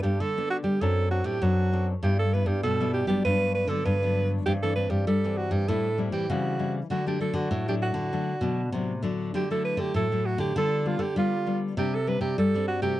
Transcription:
Already playing: nylon-string guitar G3 B3 D4 A4
0.02 nylon-string guitar G2, alto saxophone G4
0.20 nylon-string guitar D3, alto saxophone A4
0.38 nylon-string guitar B3 D4 A4
0.50 alto saxophone F#4
0.64 nylon-string guitar G3, alto saxophone G4
0.81 nylon-string guitar F#2 F#3 C4 D4 A4, alto saxophone A4
1.11 nylon-string guitar C4 D4 A4, alto saxophone F#4
1.24 nylon-string guitar A2, alto saxophone G4
1.42 nylon-string guitar F#2 F#3 C4 D4 A4, alto saxophone F#4
1.72 nylon-string guitar C4 D4 A4
2.03 nylon-string guitar G2 G3 B3 E4, alto saxophone G4
2.19 alto saxophone A4
2.33 nylon-string guitar G3 B3 E4, alto saxophone B4
2.46 nylon-string guitar G2, alto saxophone G4
2.63 nylon-string guitar G2 B2, alto saxophone A4
2.81 nylon-string guitar G3 B3 E4
2.93 alto saxophone G4
3.07 nylon-string guitar F#3 G3 B3 D4, alto saxophone G4
3.25 nylon-string guitar G2, alto saxophone B4
3.54 alto saxophone B4
3.68 nylon-string guitar D3 F#3 B3 D4, alto saxophone A4
3.85 nylon-string guitar G2 D3, alto saxophone B4
4.03 nylon-string guitar F#3 B3 D4
4.45 nylon-string guitar G2 E3 C4 D4, alto saxophone G4
4.62 nylon-string guitar E3 C4 D4, alto saxophone A4
4.75 nylon-string guitar E3 C4 D4, alto saxophone B4
4.90 nylon-string guitar G2, alto saxophone G4
5.07 nylon-string guitar G2 G3, alto saxophone A4
5.24 nylon-string guitar E3 C4 D4
5.37 alto saxophone F#4
5.51 nylon-string guitar G2, alto saxophone G4
5.68 nylon-string guitar A2 G3 C4 E4, alto saxophone A4
5.98 nylon-string guitar G3 C4 E4
6.12 nylon-string guitar E3, alto saxophone G4
6.30 nylon-string guitar C#3 E3 G3 C4 E4, alto saxophone F#4
6.59 nylon-string guitar G3 C4 E4
6.90 nylon-string guitar D3 F#3 A3 D4, alto saxophone F#4
7.07 nylon-string guitar F#3 A3 D4, alto saxophone G4
7.20 nylon-string guitar F#3 A3 D4, alto saxophone A4
7.34 nylon-string guitar D3, alto saxophone F#4
7.51 nylon-string guitar A2
7.68 nylon-string guitar F#3 A3 D4, alto saxophone G4
7.82 alto saxophone F#4
7.94 nylon-string guitar D3
8.12 nylon-string guitar D3 F#3 A3 D4
8.41 nylon-string guitar B2 F#3 A3 D4
8.72 nylon-string guitar A2 C3 F#3 A3 D4
9.02 nylon-string guitar D3 F#3 A3 D4
9.34 nylon-string guitar D3 F#3 A3 E4, alto saxophone G4
9.51 nylon-string guitar F#3 A3 E4, alto saxophone A4
9.64 alto saxophone B4
9.77 nylon-string guitar D3, alto saxophone G4
9.94 nylon-string guitar A2 F#3 A3 E4, alto saxophone A4
10.12 nylon-string guitar F#3 A3 E4
10.26 alto saxophone F#4
10.38 nylon-string guitar D3, alto saxophone G4
10.56 nylon-string guitar D3 G3 B3 F4, alto saxophone A4
10.85 nylon-string guitar G3 B3 F4, alto saxophone F4
10.99 nylon-string guitar D3, alto saxophone G4 A4
11.16 nylon-string guitar D3 G3 B3 F4, alto saxophone F4
11.47 nylon-string guitar G3 B3 F4
11.77 nylon-string guitar C3 G3 C4 D4, alto saxophone G4
11.94 alto saxophone A4
12.07 nylon-string guitar G3 C4 D4, alto saxophone B4
12.21 nylon-string guitar C3, alto saxophone G4
12.38 nylon-string guitar G2 G3, alto saxophone A4
12.55 nylon-string guitar G3 C4 D4
12.68 alto saxophone F#4
12.82 nylon-string guitar C3 A3 C4 F#4, alto saxophone G4

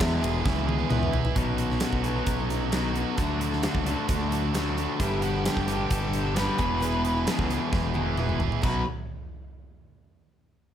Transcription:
Already playing: distorted electric guitar E2 G#3 B4, overdriven electric guitar E2 B2 E3
0.00 fingered electric bass E2, steel-string acoustic guitar E3 G#3 B3 E4 B4, distorted electric guitar B3, kick, snare, ride
0.22 fingered electric bass E1, steel-string acoustic guitar G#3 B3 E4 B4, distorted electric guitar G#4, ride
0.44 fingered electric bass C#2, distorted electric guitar E4, kick, snare
0.56 steel-string acoustic guitar B3 E4 B4
0.67 distorted electric guitar G#4, high tom
0.78 steel-string acoustic guitar B3 E4 B4
0.90 fingered electric bass C#2, steel-string acoustic guitar E3 G#3 B3 E4 B4, distorted electric guitar B3, mid tom
1.03 mid tom
1.13 fingered electric bass B1, steel-string acoustic guitar G#3 B3 E4 B4, distorted electric guitar E4, floor tom
1.25 steel-string acoustic guitar B3 E4 B4, floor tom
1.35 fingered electric bass B1, distorted electric guitar B2 F#3 B3 D#4 F#4, steel-string acoustic guitar B2 D#3 F#3 C#4 D#4 B4, kick, closed hi-hat
1.57 distorted electric guitar B3 D#4 F#4, closed hi-hat
1.70 steel-string acoustic guitar F#3 C#4 D#4 B4, snare
1.80 distorted electric guitar B2 F#3 B3 D#4 F#4, steel-string acoustic guitar B2 D#3 F#3 C#4 D#4 B4, snare, closed hi-hat
1.93 fingered electric bass B1, kick
2.03 overdriven electric guitar B2 F#3, steel-string acoustic guitar F#3 C#4 D#4, distorted electric guitar B3 D#4 F#4, closed hi-hat
2.07 steel-string acoustic guitar B4
2.16 steel-string acoustic guitar F#3 C#4 D#4 B4
2.26 fingered electric bass B1, kick, closed hi-hat
2.38 steel-string acoustic guitar F#3 C#4 D#4 B4
2.50 steel-string acoustic guitar F#3 C#4 D#4 B4, closed hi-hat
2.60 steel-string acoustic guitar F#3 C#4 D#4 B4
2.71 overdriven electric guitar B2, steel-string acoustic guitar B2 D#3 F#3 C#4 D#4 B4, distorted electric guitar F#3 B3 D#4 F#4, snare, closed hi-hat
2.93 steel-string acoustic guitar F#3 C#4 D#4 B4, distorted electric guitar B3 D#4 F#4, closed hi-hat
3.15 fingered electric bass D2, distorted electric guitar D3 F#3 A3 D4 F#4, steel-string acoustic guitar D3 F#3, kick, closed hi-hat
3.19 steel-string acoustic guitar D4 F#4 A4
3.39 distorted electric guitar A3 D4 F#4, closed hi-hat
3.52 steel-string acoustic guitar D4 F#4 A4, snare
3.62 distorted electric guitar D3 F#3 A3 D4 F#4, steel-string acoustic guitar D3 F#3 D4 F#4 A4, snare, closed hi-hat
3.75 fingered electric bass C#2, kick
3.85 steel-string acoustic guitar F#3 D4 F#4 A4, distorted electric guitar A3 D4 F#4, closed hi-hat
3.89 overdriven electric guitar D3
3.96 steel-string acoustic guitar D4 F#4 A4
4.09 fingered electric bass D2, kick, closed hi-hat
4.19 steel-string acoustic guitar D4 F#4 A4
4.31 steel-string acoustic guitar F#3 D4 F#4 A4, closed hi-hat
4.42 steel-string acoustic guitar D4 F#4 A4
4.53 steel-string acoustic guitar D3 F#3 D4 F#4 A4, overdriven electric guitar D3, distorted electric guitar F#3 A3 D4 F#4, snare, closed hi-hat
4.75 steel-string acoustic guitar F#3 D4, distorted electric guitar A3 D4 F#4, closed hi-hat
4.79 steel-string acoustic guitar F#4 A4
4.99 fingered electric bass G1, distorted electric guitar G2 D3 G3 B3 D4 G4, steel-string acoustic guitar G3 D4 G4 B4, lead electric guitar E4, kick, closed hi-hat
5.21 distorted electric guitar G3 B3 D4 G4, lead electric guitar F#4, closed hi-hat
5.34 steel-string acoustic guitar D4 G4 B4
5.44 distorted electric guitar G2 D3 G3 B3 D4 G4, steel-string acoustic guitar G3 D4 G4 B4, snare, closed hi-hat
5.57 fingered electric bass G1, kick, snare
5.67 overdriven electric guitar G2 D3, steel-string acoustic guitar G3 D4 G4 B4, distorted electric guitar G3 B3 D4 G4, closed hi-hat
5.91 fingered electric bass G1, lead electric guitar A4, kick, closed hi-hat
6.02 steel-string acoustic guitar D4 G4 B4
6.13 steel-string acoustic guitar G3 D4 G4 B4, closed hi-hat
6.25 steel-string acoustic guitar D4 G4 B4
6.34 overdriven electric guitar G2 D3, distorted electric guitar G3 B3 D4 G4, steel-string acoustic guitar G3 D4 G4 B4, snare, closed hi-hat
6.58 fingered electric bass E1, distorted electric guitar E2 B2 E3 B3 E4 G#4, steel-string acoustic guitar G#3 B3 E4 B4, kick, closed hi-hat
6.80 distorted electric guitar E2 B2 E3 B3 E4 G#4, steel-string acoustic guitar E3 G#3 B3 E4 B4, closed hi-hat
7.05 distorted electric guitar E3 B3 E4 G#4, closed hi-hat
7.16 steel-string acoustic guitar B3 E4 B4
7.26 distorted electric guitar E2 B2 E3 B3 E4 G#4, steel-string acoustic guitar E3 G#3 B3 E4 B4, snare, closed hi-hat
7.39 fingered electric bass C#2, kick, snare
7.49 distorted electric guitar E3 B3 E4 G#4, steel-string acoustic guitar G#3 B3 E4 B4, closed hi-hat
7.73 fingered electric bass E1, kick, snare
7.83 steel-string acoustic guitar B3 E4 B4
7.94 overdriven electric guitar E2 B2 E3, steel-string acoustic guitar G#3 B3 E4 B4, high tom
8.17 distorted electric guitar E3 B3 E4 G#4, steel-string acoustic guitar E3 G#3 B3 E4 B4, mid tom
8.29 mid tom
8.39 distorted electric guitar E3 B3 E4 G#4, steel-string acoustic guitar G#3 B3 E4 B4, floor tom
8.52 floor tom
8.62 fingered electric bass B1, steel-string acoustic guitar B2 D#3 F#3 C#4 D#4 B4, distorted electric guitar B2 F#3 B3 D#4 F#4, kick, crash

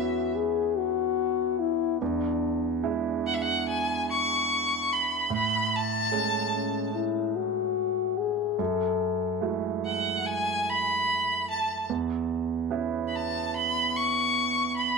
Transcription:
Already playing: grand piano E2 B3 C#4 E4, french horn F#4, violin E5
0.36 french horn G#4
0.78 french horn F#4
1.60 french horn E4
2.01 grand piano E2, french horn D4
2.83 grand piano G#3 D4 E4
3.26 violin F#5
3.34 violin E5
3.42 violin F#5
3.69 violin G#5
4.10 violin C#6
4.93 violin B5
5.30 grand piano A2
5.35 violin B5
5.76 violin A5
6.12 grand piano G#3 A3 C#4
6.53 french horn C#4
6.95 french horn E4
7.36 french horn F#4
8.18 french horn G#4
8.59 grand piano F#2, french horn A4
9.41 grand piano G#3 A3 E4 F#4
9.86 violin F#5
10.26 violin G#5
10.70 violin B5
11.50 violin A5
11.90 grand piano E2
12.71 grand piano B3 C#4 E4
13.08 violin B5
13.16 violin A5
13.56 violin B5
13.96 violin C#6
14.77 violin B5

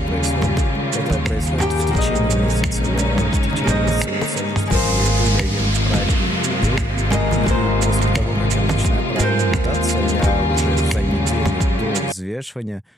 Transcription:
Already playing: fretless electric bass D#2, string section C#3 G3 F4, nylon-string guitar D#3 C#4 G4 F5
0.07 high bongo, high conga
0.24 cabasa
0.42 mid tom, high conga, cabasa
0.57 kick, high bongo, cabasa
0.75 high conga
0.93 cabasa
1.10 fretless electric bass D#2, low conga, cabasa
1.25 finger snap, kick, high bongo, cabasa
1.46 cabasa
1.58 nylon-string guitar D#3 C#4 G4 G5, mid tom, cabasa
1.80 high bongo, cabasa
1.91 string section G#3 C#4 D#4, nylon-string guitar A#3 G#4 C5, kick
1.95 fretless electric bass A#1, string section C#3, nylon-string guitar D#5, cabasa
2.15 cabasa
2.30 cabasa
2.49 high bongo, cabasa
2.64 finger snap, kick, cabasa
2.83 high conga, cabasa
2.98 high bongo, cabasa
3.18 mid tom, high conga, cabasa
3.33 kick, cabasa
3.53 low conga
3.64 fretless electric bass A#1, nylon-string guitar A#3 G#4 C5, mid tom
3.68 nylon-string guitar D#5, high bongo, cabasa
3.87 low conga, cabasa
4.01 finger snap, high tom, cabasa
4.21 high tom, high bongo, cabasa
4.37 cabasa
4.56 mid tom, cabasa
4.67 fretless electric bass G#1, string section C3, nylon-string guitar G#3 F4, kick, downlifter
4.71 string section A#3 F4, nylon-string guitar A#4 C5, cabasa
5.06 cabasa
5.25 cabasa
5.39 finger snap, kick, cabasa
5.60 high conga
5.75 cabasa
5.94 mid tom, high conga, low conga, cabasa
6.09 kick, cabasa
6.28 high conga
6.44 cabasa
6.63 fretless electric bass G#1, cabasa
6.78 finger snap, kick, cabasa
6.98 cabasa
7.10 nylon-string guitar G#3 F4 A#4 D#5, mid tom, low conga, cabasa
7.31 low conga, cabasa
7.43 fretless electric bass G#1, nylon-string guitar G#3 F4, kick
7.48 nylon-string guitar A#4 C5, cabasa
7.82 cabasa
8.00 high bongo, cabasa
8.15 finger snap, kick, cabasa
8.36 high conga
8.51 cabasa
8.69 mid tom, high conga, low conga, cabasa
8.85 kick, cabasa
9.16 fretless electric bass G#2, nylon-string guitar G#3 F4, cabasa
9.21 nylon-string guitar A#4 C5
9.39 cabasa
9.54 fretless electric bass D#2, finger snap, kick, low conga, cabasa
9.74 cabasa
9.89 cabasa
10.08 cabasa
10.19 fretless electric bass D#2, string section C#3 G3, nylon-string guitar D#3 C#4, kick
10.23 nylon-string guitar G4 F5, cabasa
10.58 cabasa
10.77 cabasa
10.91 finger snap, kick, cabasa
11.11 high conga
11.27 cabasa
11.45 mid tom, high conga, low conga, cabasa
11.61 kick, cabasa
11.81 high conga
11.95 cabasa

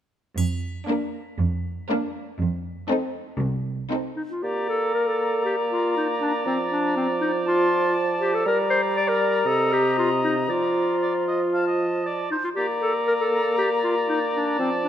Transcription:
0.37 cello section F2, triangle
0.88 viola section A#3, violin section D4 A#4
1.39 cello section F2
1.90 viola section A#3, violin section D4 A#4
2.40 cello section F2
2.90 viola section C4, violin section D#4 A4
3.40 cello section C2
3.91 viola section C4, violin section D#4 A4
4.17 clarinet D#4
4.31 clarinet F4
4.43 bassoon A#3, clarinet G4, oboe D5, flute A#5
4.69 clarinet A4
4.94 clarinet A#4
5.08 clarinet A4
5.45 clarinet G4
5.71 clarinet F4
5.97 clarinet D#4
6.21 clarinet D4
6.46 bassoon F3, clarinet C4
6.71 clarinet D4
6.97 clarinet C4
7.21 clarinet D#4
7.46 clarinet F4, flute A5
8.20 clarinet G4
8.34 clarinet A4
8.45 bassoon G3, clarinet A#4, oboe D5, flute A#5
8.70 clarinet C5
8.96 clarinet D5
9.09 clarinet A#4
9.45 bassoon C3, clarinet A4, oboe D#5
9.73 clarinet G4
9.98 clarinet F4
10.24 clarinet D#4
10.49 bassoon F3, clarinet F4, oboe D5
11.02 oboe D5
11.28 oboe D#5
11.53 oboe F5, flute A5
11.66 oboe D#5
12.06 oboe D5
12.31 clarinet D#4, oboe C5
12.44 clarinet F4
12.55 bassoon A#3, clarinet G4, oboe D5, flute A#5
12.82 clarinet A4
13.08 clarinet A#4
13.21 clarinet A4
13.58 clarinet G4
13.84 clarinet F4
14.09 clarinet D#4
14.34 clarinet D4
14.59 bassoon F3, clarinet C4, flute A5
14.83 clarinet D4

